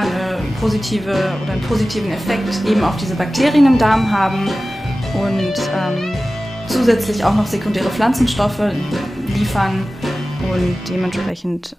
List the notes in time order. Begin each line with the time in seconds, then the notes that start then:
Already playing: B3 E4 G4 B4
0.01 E1 E2, snare, open hi-hat
0.39 B1 B2, kick
0.57 E4 G4 B4, kick, open hi-hat
0.95 E1 E2
1.13 D2 D3, snare, open hi-hat
1.50 B1 B2, kick
1.60 snare
1.68 A1 A2, kick, open hi-hat
2.05 E1 E2
2.24 G1 G2, snare
2.44 snare
2.64 snare
2.73 snare
2.78 E1 E2 E4 G4 B4, kick, open hi-hat
3.35 A5, snare, open hi-hat
3.73 A1 A2, kick
3.91 E1 E2 G5, kick, open hi-hat
4.29 D2 D3
4.46 E1 E2 G5, snare, open hi-hat
4.84 B1 B2, kick
5.02 E4 G4 B4 E5, kick, open hi-hat
5.39 E1 E2 D5
5.57 D2 D3, snare, open hi-hat
5.96 E5, muted fingered electric bass stroke, muted distorted electric guitar stroke
6.13 A1 A2, kick, open hi-hat
6.69 G1 G2, snare, open hi-hat
7.24 E1 E2 G4 B4 E5, kick, open hi-hat
7.80 snare, open hi-hat
8.17 A1 A2, kick
8.35 E1 E2, kick, open hi-hat
8.73 D2 D3
8.90 E1 E2, snare, open hi-hat
9.27 B1 B2, kick
9.45 E4 G4 B4, kick, open hi-hat
9.83 E1 E2
10.01 D2 D3, snare, open hi-hat
10.39 B1 B2, kick
10.51 snare
10.57 A1 A2, kick, open hi-hat
10.94 E1 E2
11.13 G1 G2, snare